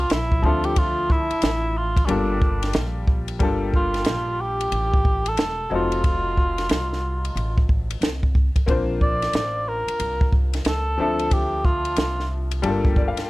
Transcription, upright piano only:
0.00 0.39 F3 medium
0.00 0.40 A#3 medium
0.00 0.40 C4 medium
0.00 0.41 D4 medium
0.00 0.41 A4 medium
0.42 2.05 F3 medium
0.42 2.05 C4 medium
0.42 2.06 D4 medium
0.42 2.06 E5 medium
0.46 2.07 A4 medium
2.07 3.37 G3 medium
2.07 3.37 A#3 medium
2.07 3.38 D4 medium
2.07 3.38 F4 medium
2.07 3.39 A4 medium
3.39 5.67 G3 medium
3.39 5.67 A#3 medium
3.39 5.67 D4 medium
3.39 5.68 F4 medium
3.39 5.68 A4 medium
5.70 8.30 F#3 medium
5.70 8.31 C4 medium
5.70 8.31 D#4 medium
5.70 8.32 F4 medium
5.70 8.32 A4 medium
8.66 10.94 A#3 medium
8.66 10.94 C4 medium
8.66 10.95 D4 medium
8.66 10.95 F4 medium
8.66 10.96 C5 medium
10.97 12.60 F3 medium
10.97 12.60 C4 medium
10.97 12.60 D4 medium
10.97 12.61 A4 medium
10.97 12.61 E5 medium
12.62 13.29 G3 medium
12.62 12.71 A3 medium
12.62 13.29 D4 medium
12.62 13.29 F4 medium
12.62 13.29 A4 medium
12.70 13.29 A#3 medium
12.97 13.07 D5 medium
13.08 13.28 F5 medium

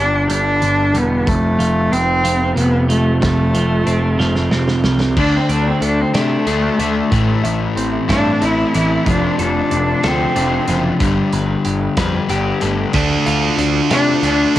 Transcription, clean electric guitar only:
0.00 0.94 G2 medium
0.00 0.29 D3 medium
0.00 0.27 G3 medium
0.00 1.27 D4 medium
0.28 0.93 G3 medium
0.61 1.27 D3 medium
0.94 1.27 G3 medium
1.26 2.89 F2 medium
1.59 2.23 F3 medium
2.24 2.88 F3 medium
2.56 4.19 C3 medium
2.89 3.53 F3 medium
3.21 4.84 F2 medium
3.55 4.18 F3 medium
3.87 5.17 C4 medium
4.19 4.83 F3 medium
4.52 5.17 C3 medium
4.84 5.17 F3 medium
5.17 6.78 D3 medium
5.49 6.13 D4 medium
5.82 6.46 A3 medium
6.14 7.12 D4 medium
6.47 7.76 A3 medium
6.79 7.12 D3 medium
7.11 8.74 A2 medium
7.44 8.08 E4 medium
7.76 8.40 C4 medium
8.09 9.06 E4 medium
8.41 9.06 C4 medium
8.75 9.06 E3 medium
9.06 10.67 F3 medium
9.39 10.04 A4 medium
9.71 10.35 D4 medium
10.04 11.03 A4 medium
10.36 13.58 D4 medium
10.68 10.99 F3 medium
11.00 12.62 G3 medium
11.33 11.97 B4 medium
11.65 12.29 G4 medium
11.98 12.95 B4 medium
12.30 12.95 G4 medium
12.62 14.58 A3 medium
12.95 14.54 D3 medium
13.26 13.89 F4 medium
13.59 14.21 D4 medium
13.91 14.58 F4 medium
14.23 14.58 D4 medium

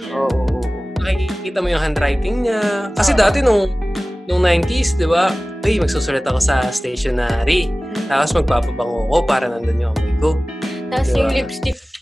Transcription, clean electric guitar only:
0.00 0.59 E4 medium
0.64 1.12 F#4 medium
1.15 1.45 G#4 medium
1.97 2.45 G4 medium
2.48 3.26 E4 medium
3.30 3.78 F#4 medium
3.82 4.12 G4 medium
4.63 5.12 G#4 medium
5.15 5.93 E4 medium
5.95 6.45 F#4 medium
6.48 6.78 G#4 medium
7.29 7.78 G4 loud
7.82 8.59 E4 medium
8.63 9.12 F#4 medium
9.15 9.45 G4 medium
9.97 10.45 G#4 medium
10.48 11.26 E4 medium
11.31 11.73 F#4 medium

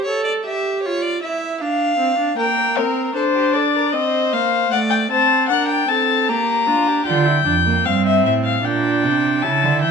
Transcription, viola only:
0.08 0.45 A4 medium
0.46 0.87 G4 medium
0.86 1.22 F4 medium
1.23 1.62 E4 medium
1.61 1.98 D4 medium
1.99 2.18 C4 medium
2.19 2.37 D4 medium
2.38 2.79 A#3 medium
2.78 3.15 C4 medium
3.15 3.95 D4 medium
3.93 4.34 C4 medium
4.32 4.71 A#3 medium
4.71 5.10 A3 medium
5.10 5.51 C4 medium
5.50 5.88 D4 medium
5.89 6.30 C4 medium
6.29 6.69 A#3 medium
6.67 7.05 D4 medium
7.06 7.27 F4 medium
7.26 7.45 E4 medium
7.45 7.53 D4 medium
7.66 7.86 A#3 medium
7.85 8.63 C4 medium
8.63 9.44 D4 medium
9.42 9.91 E4 medium

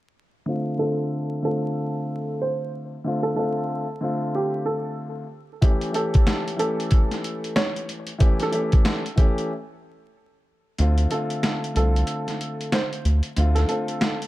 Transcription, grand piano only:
0.46 0.76 D3 medium
0.46 0.77 A3 medium
0.46 0.77 C4 medium
0.46 0.78 F4 loud
0.78 1.39 D3 medium
0.78 1.39 A3 medium
0.78 1.40 C4 medium
0.78 1.40 F4 loud
1.42 2.94 D3 medium
1.42 2.94 A3 medium
1.42 2.95 C4 medium
1.42 2.95 F4 medium
3.04 3.34 D3 medium
3.04 3.35 A3 medium
3.04 3.36 C4 medium
3.04 3.36 F4 loud
3.36 3.83 D3 medium
3.36 3.84 A3 medium
3.36 3.84 C4 medium
3.36 3.85 F4 medium
4.01 5.22 D3 medium
4.01 5.22 A3 medium
4.01 5.23 C4 medium
4.01 5.23 F4 loud
5.62 5.91 E3 medium
5.62 5.92 A3 medium
5.62 5.93 C#4 medium
5.62 5.94 G4 loud
5.92 6.54 E3 medium
5.92 6.55 A3 medium
5.92 6.55 C#4 medium
5.92 6.56 G4 loud
6.57 8.09 E3 medium
6.57 8.10 A3 medium
6.57 8.10 C#4 medium
6.57 8.11 G4 medium
8.18 8.50 E3 loud
8.18 8.50 A3 medium
8.18 8.51 C#4 medium
8.18 8.51 G4 loud
8.52 8.99 E3 medium
8.52 9.00 A3 medium
8.52 9.00 C#4 medium
8.52 9.01 G4 loud
9.16 9.49 E3 medium
9.16 9.49 A3 medium
9.16 9.50 C#4 medium
9.16 9.50 G4 loud
10.78 11.08 D3 medium
10.78 11.09 A3 medium
10.78 11.10 C4 medium
10.78 11.10 F4 loud
11.10 11.71 D3 medium
11.10 11.71 A3 medium
11.10 11.72 C4 medium
11.10 11.72 F4 loud
11.75 13.26 D3 medium
11.75 13.27 A3 medium
11.75 13.27 C4 medium
11.75 13.28 F4 loud
13.36 13.67 D3 loud
13.36 13.67 A3 medium
13.36 13.68 C4 medium
13.36 13.68 F4 loud
13.68 14.16 D3 medium
13.68 14.16 A3 medium
13.68 14.17 C4 medium
13.68 14.17 F4 loud

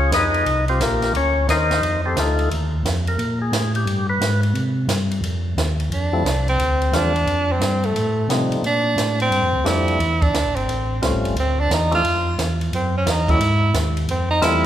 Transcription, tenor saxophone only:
5.93 6.44 D4 medium
6.49 6.97 C4 medium
6.96 7.54 D4 medium
7.52 7.87 C4 medium
7.85 8.30 A3 medium
8.66 9.17 D4 medium
9.21 9.68 C4 medium
9.67 10.23 E4 medium
10.22 10.57 D4 medium
10.56 11.02 C4 medium
11.39 11.61 C4 medium
11.60 11.74 D4 medium
11.73 11.93 D#4 medium
11.95 12.36 F4 loud
12.75 12.94 C4 medium
12.97 13.11 C#4 medium
13.10 13.32 D#4 medium
13.31 13.76 E4 loud
14.11 14.30 C4 medium
14.30 14.45 D#4 loud
14.44 14.65 E4 medium

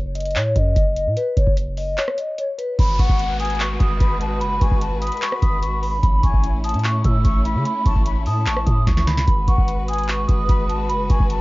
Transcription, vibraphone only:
0.15 0.31 D#5 medium
0.35 0.51 C#5 medium
0.56 1.13 D#5 medium
1.17 1.32 B4 loud
1.37 1.52 C#5 medium
1.78 1.93 D#5 medium
1.98 2.13 C#5 medium
2.18 2.34 D#5 medium
2.38 2.54 C#5 medium
2.58 2.74 B4 medium
2.80 2.95 B5 loud
3.40 3.55 D#6 medium
3.60 3.75 C#6 medium
3.80 4.37 D#6 medium
4.41 4.56 B5 loud
4.62 4.77 C#6 medium
5.02 5.17 D#6 medium
5.22 5.38 C#6 medium
5.43 5.58 D#6 medium
5.63 5.79 C#6 medium
5.83 5.98 B5 medium
6.03 6.19 B5 loud
6.23 6.39 C#6 medium
6.64 6.80 D#6 medium
6.84 7.00 C#6 medium
7.05 7.62 E6 medium
7.66 7.81 B5 loud
7.86 8.01 C#6 medium
8.27 8.42 D#6 medium
8.47 8.62 C#6 medium
8.66 8.82 D#6 medium
8.87 9.03 C#6 medium
9.07 9.22 B5 medium
9.27 9.43 B5 loud
9.48 9.64 C#6 loud
9.88 10.04 D#6 medium
10.09 10.24 C#6 medium
10.28 10.85 D#6 medium
10.89 11.05 B5 loud
11.10 11.25 C#6 medium

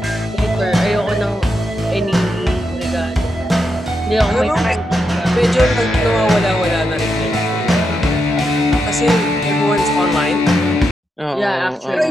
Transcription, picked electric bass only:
0.02 0.26 A1 medium
0.39 0.62 A1 medium
0.72 0.96 A1 medium
1.08 1.31 A1 medium
1.43 1.66 A1 medium
1.77 2.01 A1 medium
2.12 2.36 A1 medium
2.47 2.70 E1 medium
2.83 3.06 E1 medium
3.16 3.39 E1 medium
3.52 3.76 E1 medium
3.88 4.11 E1 medium
4.21 4.44 E1 medium
4.57 4.80 E1 medium
4.90 5.14 E1 medium
5.25 5.48 E1 medium
5.60 5.85 A1 medium
5.94 6.19 A1 medium
6.29 6.54 A1 medium
6.64 6.89 A1 medium
6.98 7.23 A1 medium
7.34 7.59 A2 medium
7.68 7.93 E2 medium
8.03 8.28 D2 medium
8.39 8.88 D2 medium
9.08 9.33 D2 medium
9.42 9.67 D3 medium
9.78 10.02 D2 medium
10.13 10.38 D2 medium
10.48 10.72 F#2 medium
10.81 10.91 E1 medium

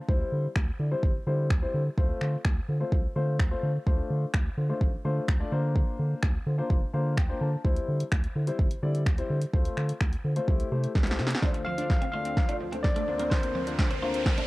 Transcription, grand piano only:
0.08 0.45 G3 medium
0.08 0.45 C4 medium
0.08 0.45 E4 medium
0.08 0.45 C5 medium
0.79 0.85 E4 soft
0.79 0.86 D5 medium
0.91 1.09 G3 medium
0.91 1.09 C4 medium
0.91 1.09 E4 medium
0.91 1.10 C5 medium
1.27 1.45 G3 medium
1.27 1.45 C4 medium
1.27 1.45 E4 medium
1.27 1.45 C5 medium
1.62 1.80 G3 medium
1.62 1.80 C4 medium
1.62 1.80 E4 medium
1.62 1.80 C5 medium
1.98 2.34 A3 medium
1.98 2.34 C4 medium
1.98 2.34 F4 medium
1.98 2.34 C5 medium
2.68 2.74 F4 soft
2.68 2.75 C5 medium
2.80 2.98 A3 medium
2.80 2.98 C4 medium
2.80 2.98 F4 medium
2.80 2.98 C5 medium
3.16 3.34 A3 medium
3.16 3.34 C4 medium
3.16 3.34 F4 medium
3.16 3.34 C5 medium
3.51 3.69 A3 medium
3.51 3.69 C4 medium
3.51 3.69 F4 medium
3.51 3.69 C5 medium
3.86 4.23 A3 medium
3.86 4.23 D4 medium
3.86 4.23 F4 medium
3.86 4.23 C5 medium
4.57 4.63 F4 soft
4.57 4.64 C5 medium
4.69 4.87 A3 medium
4.69 4.87 D4 medium
4.69 4.87 F4 medium
4.69 4.87 C5 medium
5.05 5.23 A3 medium
5.05 5.23 D4 medium
5.05 5.23 F4 medium
5.05 5.23 C5 medium
5.40 5.52 A3 medium
5.40 5.50 D4 medium
5.40 5.51 F4 medium
5.40 5.52 D5 medium
5.52 6.27 A#3 medium
5.52 6.28 D4 medium
5.52 6.28 F4 medium
5.52 6.28 C5 medium
6.46 6.52 F4 soft
6.46 6.53 C5 medium
6.58 6.76 A#3 medium
6.58 6.76 D4 medium
6.58 6.76 F4 medium
6.58 6.76 C5 medium
6.93 7.12 A#3 medium
6.93 7.12 D4 medium
6.93 7.12 F4 medium
6.93 7.12 C5 medium
6.93 7.16 F5 medium
7.17 7.39 G5 medium
7.29 7.47 A#3 medium
7.29 7.47 D4 medium
7.29 7.47 F4 medium
7.29 7.47 C5 medium
7.41 7.63 A5 medium
7.64 8.01 G3 medium
7.64 8.01 C4 medium
7.64 8.01 E4 medium
7.64 8.01 C5 medium
8.35 8.41 E4 soft
8.35 8.42 C5 medium
8.47 8.65 G3 medium
8.47 8.65 C4 medium
8.47 8.65 E4 medium
8.47 8.65 C5 medium
8.82 9.01 G3 medium
8.82 9.01 C4 medium
8.82 9.01 E4 medium
8.82 9.01 D5 medium
9.18 9.36 G3 medium
9.18 9.36 C4 medium
9.18 9.36 E4 medium
9.18 9.36 C5 loud
9.53 9.90 A3 medium
9.53 9.90 C4 medium
9.53 9.90 F4 medium
9.53 9.90 C5 medium
10.24 10.30 F4 soft
10.24 10.31 C5 medium
10.36 10.46 A3 medium
10.36 10.48 C4 medium
10.36 10.48 F4 medium
10.36 10.47 C5 medium
10.48 10.67 A3 medium
10.48 10.67 E4 medium
10.48 10.67 G4 medium
10.48 10.67 C5 medium
10.71 10.90 A3 medium
10.71 10.90 E4 medium
10.71 10.90 G4 medium
10.71 10.90 C5 medium
11.07 11.25 A3 medium
11.07 11.25 E4 medium
11.07 11.25 G4 medium
11.07 11.25 C5 medium
11.42 11.60 A3 medium
11.42 11.61 D4 medium
11.42 11.61 F4 medium
11.42 11.61 C5 medium
11.78 11.96 A3 medium
11.78 11.96 D4 medium
11.78 11.96 F4 medium
11.78 11.96 C5 medium
12.13 12.37 A3 medium
12.13 12.37 D4 medium
12.13 12.38 F4 medium
12.13 12.38 D5 medium
12.60 12.67 F4 soft
12.60 12.67 C5 soft
12.72 13.02 A3 medium
12.72 13.02 D4 medium
12.72 13.03 F4 medium
12.72 13.03 C5 medium
13.08 13.55 D3 medium
13.08 13.55 A#3 medium
13.08 13.55 D4 medium
13.08 13.55 F4 medium
13.08 13.55 C5 medium
13.67 13.85 D3 medium
13.67 13.85 A#3 medium
13.67 13.85 D4 medium
13.67 13.85 F4 medium
13.67 13.85 C5 medium
14.02 14.26 D3 medium
14.02 14.26 A#3 medium
14.02 14.26 D4 medium
14.02 14.26 F4 medium
14.02 14.27 C5 loud

